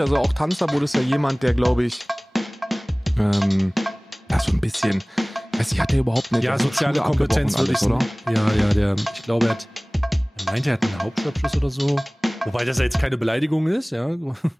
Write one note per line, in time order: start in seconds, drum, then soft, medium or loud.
0.06 kick medium
0.06 closed hi-hat soft
0.15 low woodblock medium
0.24 kick loud
0.24 closed hi-hat medium
0.51 tambourine medium
0.59 closed hi-hat medium
0.68 tambourine soft
0.68 low woodblock medium
0.77 closed hi-hat soft
0.94 snare loud
0.94 closed hi-hat medium
1.12 low woodblock medium
1.30 closed hi-hat medium
1.47 kick loud
1.47 closed hi-hat soft
1.65 kick loud
1.65 closed hi-hat medium
1.65 low woodblock medium
1.92 tambourine medium
2.01 closed hi-hat medium
2.10 tambourine soft
2.10 low woodblock medium
2.18 closed hi-hat soft
2.36 snare loud
2.36 closed hi-hat medium
2.53 closed hi-hat soft
2.62 low woodblock medium
2.71 snare medium
2.71 closed hi-hat medium
2.89 kick medium
2.89 closed hi-hat soft
3.06 kick loud
3.06 closed hi-hat medium
3.33 tambourine medium
3.42 closed hi-hat medium
3.42 low woodblock medium
3.50 tambourine soft
3.59 closed hi-hat soft
3.77 snare loud
3.77 closed hi-hat medium
3.86 low woodblock medium
4.12 closed hi-hat medium
4.30 kick loud
4.30 closed hi-hat soft
4.39 low woodblock soft
4.48 kick loud
4.48 closed hi-hat medium
4.74 tambourine medium
4.83 closed hi-hat medium
4.83 low woodblock medium
4.92 tambourine soft
5.00 closed hi-hat soft
5.18 snare loud
5.18 closed hi-hat medium
5.36 closed hi-hat soft
5.36 low woodblock medium
5.54 snare medium
5.54 closed hi-hat medium
5.71 kick medium
5.71 closed hi-hat soft
5.80 low woodblock medium
5.89 kick loud
5.89 closed hi-hat medium
6.16 tambourine medium
6.24 closed hi-hat medium
6.33 tambourine soft
6.33 low woodblock medium
6.42 closed hi-hat soft
6.60 snare loud
6.60 closed hi-hat medium
6.77 low woodblock medium
6.95 closed hi-hat medium
7.13 kick loud
7.13 closed hi-hat soft
7.30 kick loud
7.30 closed hi-hat medium
7.30 low woodblock medium
7.48 closed hi-hat soft
7.57 tambourine medium
7.66 closed hi-hat medium
7.74 tambourine soft
7.74 low woodblock medium
7.83 kick medium
7.83 closed hi-hat soft
8.00 snare loud
8.00 closed hi-hat medium
8.18 closed hi-hat soft
8.27 low woodblock medium
8.36 snare medium
8.36 closed hi-hat medium
8.47 snare medium
8.53 kick medium
8.53 closed hi-hat soft
8.59 snare medium
8.71 kick loud
8.71 closed hi-hat medium
8.98 tambourine medium
9.06 closed hi-hat medium
9.06 low woodblock medium
9.15 tambourine soft
9.24 closed hi-hat soft
9.41 snare loud
9.41 closed hi-hat medium
9.50 low woodblock medium
9.76 closed hi-hat medium
9.94 kick loud
9.94 closed hi-hat soft
10.03 low woodblock medium
10.12 kick loud
10.12 closed hi-hat medium
10.39 tambourine medium
10.47 closed hi-hat medium
10.47 low woodblock medium
10.56 tambourine soft
10.65 closed hi-hat soft
10.82 snare loud
10.82 closed hi-hat medium
11.00 closed hi-hat soft
11.00 low woodblock medium
11.18 snare medium
11.18 closed hi-hat medium
11.35 kick medium
11.35 closed hi-hat soft
11.44 low woodblock medium
11.53 kick loud
11.53 closed hi-hat medium
11.80 tambourine medium
11.88 closed hi-hat medium
11.97 tambourine soft
11.97 low woodblock medium
12.06 closed hi-hat soft
12.24 snare loud
12.24 closed hi-hat medium
12.41 low woodblock medium
12.59 closed hi-hat medium
12.77 kick loud
12.77 closed hi-hat soft
12.94 kick loud
12.94 closed hi-hat medium
12.94 low woodblock medium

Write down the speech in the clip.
Also auch Tanzverbot ist ja jemand, der, glaube ich, ähm, ja, so ein bisschen, ich weiß nicht, hat der überhaupt eine Ja, soziale Kompetenz würde ich oder? Ja, ja, der, ich glaube, er hat, er meinte, er hat mal einen Hauptschulabschluss oder so. Wobei das ja jetzt keine Beleidigung ist, ja.